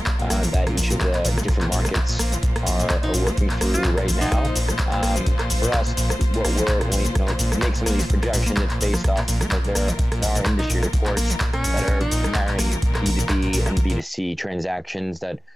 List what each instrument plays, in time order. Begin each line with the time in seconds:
Already playing: string section A#2 F3 F4 A#4
0.07 acid bass A#3, kick, clap, closed hi-hat, shaker
0.19 acid bass A#2, closed hi-hat
0.30 sub bass A#1, acid bass A#3, cross-stick, open hi-hat, shaker
0.43 acid bass D#3, open hi-hat, shaker
0.54 acid bass A#2, kick, closed hi-hat, shaker
0.67 acid bass A#2, cross-stick, closed hi-hat
0.77 sub bass A#1, acid bass A#1, open hi-hat, shaker
0.90 acid bass A#2, closed hi-hat, shaker
1.01 acid bass A#2, kick, cross-stick, clap, closed hi-hat, shaker
1.14 acid bass A#2, clap, closed hi-hat
1.25 sub bass A#1, acid bass A#2, open hi-hat, shaker
1.38 acid bass A#3, cross-stick, closed hi-hat, shaker
1.48 acid bass A#2, string section C5, kick, cross-stick, closed hi-hat, shaker
1.61 acid bass A#2, clap, closed hi-hat
1.72 sub bass A#1, acid bass A#2, open hi-hat, shaker
1.85 acid bass A#3, cross-stick, closed hi-hat, shaker
1.96 acid bass A#3, kick, clap, closed hi-hat, shaker
2.09 acid bass A#2, closed hi-hat
2.19 sub bass A#1, acid bass A#3, cross-stick, open hi-hat, shaker
2.32 acid bass D#3, closed hi-hat, shaker
2.43 acid bass A#2, kick, closed hi-hat, shaker
2.56 acid bass A#2, cross-stick, closed hi-hat
2.67 acid bass A#1, sub bass A#1, open hi-hat, shaker
2.79 acid bass A#2, closed hi-hat, shaker
2.90 acid bass A#2, kick, cross-stick, clap, closed hi-hat, shaker
3.03 acid bass A#2, alto saxophone D#4, closed hi-hat
3.14 sub bass A#1, acid bass A#2, open hi-hat, shaker
3.27 acid bass A#3, cross-stick, closed hi-hat, shaker
3.37 acid bass A#3, kick, closed hi-hat, shaker
3.50 acid bass A#2, clap, closed hi-hat
3.61 sub bass A#1, acid bass A#3, cross-stick, open hi-hat, shaker
3.74 acid bass D#3, alto saxophone F4, closed hi-hat, shaker
3.85 acid bass A#2, kick, clap, closed hi-hat, shaker
3.98 acid bass A#2, cross-stick, closed hi-hat
4.08 sub bass A#1, acid bass A#1, open hi-hat, shaker
4.21 acid bass A#2, alto saxophone D#4, open hi-hat, shaker
4.32 acid bass A#2, kick, cross-stick, closed hi-hat, shaker
4.45 acid bass A#2, closed hi-hat
4.56 sub bass A#1, acid bass A#2, open hi-hat, shaker
4.68 acid bass A#3, cross-stick, closed hi-hat, shaker
4.79 acid bass A#3, kick, clap, closed hi-hat, shaker
4.92 acid bass A#2, clap, closed hi-hat
5.03 sub bass A#1, acid bass A#3, cross-stick, open hi-hat, shaker
5.16 acid bass D#3, closed hi-hat, shaker
5.26 acid bass A#2, kick, closed hi-hat, shaker
5.39 acid bass A#2, cross-stick, clap, closed hi-hat
5.50 sub bass A#1, acid bass A#1, open hi-hat, shaker
5.63 acid bass A#2, closed hi-hat, shaker
5.74 acid bass A#2, kick, cross-stick, clap, closed hi-hat, shaker
5.87 acid bass A#2, closed hi-hat
5.97 sub bass A#1, acid bass A#2, open hi-hat, shaker
6.10 acid bass A#3, cross-stick, closed hi-hat, shaker
6.21 acid bass A#3, kick, closed hi-hat, shaker
6.34 acid bass A#2, closed hi-hat
6.44 sub bass A#1, acid bass A#3, cross-stick, open hi-hat, shaker
6.57 acid bass D#3, closed hi-hat, shaker
6.68 acid bass A#2, kick, clap, closed hi-hat, shaker
6.81 acid bass A#2, cross-stick, closed hi-hat
6.92 sub bass A#1, acid bass A#1, open hi-hat, shaker
7.05 acid bass A#2, closed hi-hat, shaker
7.15 acid bass A#2, kick, cross-stick, closed hi-hat, shaker
7.28 acid bass A#2, clap, closed hi-hat
7.39 sub bass A#1, acid bass A#2, open hi-hat, shaker
7.52 acid bass A#3, cross-stick, closed hi-hat, shaker
7.62 acid bass A#3, kick, clap, closed hi-hat, shaker
7.75 acid bass A#2, closed hi-hat
7.86 sub bass A#1, acid bass A#3, cross-stick, open hi-hat, shaker
7.99 acid bass D#3, open hi-hat, shaker
8.10 acid bass A#2, kick, closed hi-hat, shaker
8.23 acid bass A#2, cross-stick, closed hi-hat
8.33 sub bass A#1, acid bass A#2, open hi-hat, shaker
8.46 acid bass A#3, closed hi-hat, shaker
8.57 acid bass A#2, kick, cross-stick, clap, closed hi-hat, shaker
8.70 acid bass A#2, clap, closed hi-hat
8.81 sub bass A#1, acid bass A#2, open hi-hat, shaker
8.94 acid bass F3, cross-stick, closed hi-hat, shaker
9.04 acid bass A#2, string section A#4, kick, cross-stick, closed hi-hat, shaker
9.17 acid bass A#2, clap, closed hi-hat
9.28 sub bass A#1, acid bass A#2, open hi-hat, shaker
9.41 acid bass A#3, cross-stick, closed hi-hat, shaker
9.51 acid bass A#3, kick, clap, closed hi-hat, shaker
9.64 acid bass A#2, closed hi-hat
9.75 sub bass A#1, acid bass A#3, cross-stick, open hi-hat, shaker
9.88 acid bass D#3, closed hi-hat, shaker
9.99 acid bass A#2, kick, closed hi-hat, shaker
10.12 acid bass A#2, cross-stick, closed hi-hat
10.22 sub bass A#1, acid bass A#1, open hi-hat, shaker
10.35 acid bass A#2, closed hi-hat, shaker
10.46 acid bass A#2, kick, cross-stick, clap, closed hi-hat, shaker
10.59 acid bass A#2, alto saxophone D#4, closed hi-hat
10.70 sub bass A#1, acid bass A#2, open hi-hat, shaker
10.83 acid bass A#3, cross-stick, closed hi-hat, shaker
10.93 acid bass A#3, kick, closed hi-hat, shaker
11.06 acid bass A#2, clap, closed hi-hat
11.17 sub bass A#1, acid bass A#3, cross-stick, open hi-hat, shaker
11.30 acid bass D#3, closed hi-hat, shaker
11.40 acid bass A#2, kick, clap, closed hi-hat, shaker
11.53 acid bass A#2, alto saxophone C#4, cross-stick, closed hi-hat
11.64 sub bass A#1, acid bass A#1, open hi-hat, shaker
11.77 acid bass A#2, open hi-hat, shaker
11.88 acid bass A#2, kick, cross-stick, closed hi-hat, shaker
12.01 acid bass A#2, alto saxophone D#4, closed hi-hat
12.11 sub bass A#1, acid bass A#2, open hi-hat, shaker
12.24 acid bass A#3, cross-stick, closed hi-hat, shaker
12.35 acid bass A#3, kick, clap, closed hi-hat, shaker
12.48 acid bass A#2, clap, closed hi-hat
12.59 sub bass A#1, acid bass A#3, cross-stick, open hi-hat, shaker
12.72 acid bass D#3, closed hi-hat, shaker
12.82 acid bass A#2, kick, closed hi-hat, shaker
12.95 acid bass A#2, cross-stick, clap, closed hi-hat
13.06 acid bass A#1, sub bass A#1, open hi-hat, shaker
13.19 acid bass A#2, closed hi-hat, shaker
13.29 acid bass A#2, kick, cross-stick, clap, closed hi-hat, shaker
13.42 acid bass A#2, closed hi-hat
13.53 sub bass A#1, acid bass A#2, open hi-hat, shaker
13.66 acid bass A#3, cross-stick, closed hi-hat, shaker
13.77 acid bass A#3, kick, closed hi-hat, shaker
13.90 acid bass A#2, closed hi-hat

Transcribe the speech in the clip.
uh, that each of the different markets are, are working through right now. Um, for us, what we're when we you know make some of these projections, it's based off you know there are industry reports that are marrying B two B and B two C transactions that